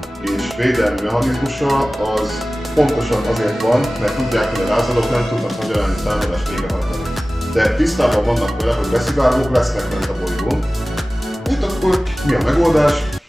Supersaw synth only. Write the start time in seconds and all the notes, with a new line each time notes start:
0.03 G#3 B3 E4 B4 E5
0.39 G#3 B3 E4 B4 F#5
0.63 G#3 B3 E4 B4 G#5
0.75 G#3 B3 E4 B4 E5
0.98 G#3 B3 E4 B4 E5
1.34 G#3 B3 E4 B4 F#5
1.58 G#3 B3 E4 B4 G#5
1.70 G#3 B3 E4 B4 E5
1.93 G#3 B3 E4 B4 E5
2.29 G#3 B3 E4 B4 F#5
2.41 G#3 B3 E4 B4 E5
2.77 G#3 B3 E4 B4 F#5
2.89 G#3 B3 E4 B4 E5
3.24 G#3 B3 E4 B4 F#5
3.36 G#3 B3 E4 B4 E5
3.72 G#3 B3 E4 B4 F#5
3.84 G#3 B3 E4 B4 E5
4.08 G#3 B3 E4 B4 E5
4.32 G#3 B3 E4 B4 E5
4.55 G#3 B3 E4 B4 E5
4.79 G#3 B3 E4 B4 E5
5.03 G#3 B3 E4 B4 E5
5.74 G#3 B3 E4 B4 E5
6.10 G#3 B3 E4 B4 F#5
6.34 G#3 B3 E4 B4 G#5
6.46 G#3 B3 E4 B4 E5
6.70 G#3 B3 E4 B4 E5
6.82 G#3 B3 E4 B4 D5
7.05 G#3 B3 E4 B4 E5
7.29 G#3 B3 E4 B4 E5
7.41 G#3 B3 E4 B4 E5
7.65 B3 D4 F#4 D5 F#5
8.01 B3 D4 F#4 D5 G#5
8.24 B3 D4 F#4 D5 A5
8.36 B3 D4 F#4 D5 F#5
8.60 B3 D4 F#4 D5 F#5
8.72 B3 D4 F#4 D5 E5
8.96 B3 D4 F#4 D5 F#5
9.20 B3 D4 F#4 D5 F#5
9.32 B3 D4 F#4 D5 F#5
9.55 A3 E4 F#4 C#5 F#5
9.91 A3 E4 F#4 C#5 A5
10.15 A3 E4 F#4 C#5 F#5
10.27 A3 E4 F#4 C#5 F#5
10.51 A3 E4 F#4 C#5 F#5
10.62 A3 E4 F#4 C#5 E5
10.86 A3 E4 F#4 C#5 F#5
11.10 A3 E4 F#4 C#5 F#5
11.22 A3 E4 F#4 C#5 F#5
11.46 A3 C#4 F#4 C#5 F#5
11.82 A3 C#4 F#4 C#5 G#5
12.05 A3 C#4 F#4 C#5 A5
12.17 A3 C#4 F#4 C#5 F#5
12.41 A3 C#4 F#4 C#5 F#5
12.53 A3 C#4 F#4 C#5 E5
12.65 A3 C#4 F#4 C#5 G#5
12.89 A3 C#4 F#4 C#5 A5
13.01 A3 C#4 F#4 C#5 A5
13.13 A3 C#4 F#4 C#5 G#5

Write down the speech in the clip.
és védelmi mechanizmusa az pontosan azért van, mert tudják, hogy a lázadók nem tudnak nagy arányú támadást végrehajtani. De tisztában vannak vele, hogy beszivárgók lesznek lent a bolygón. Hát akkor mi a megoldás?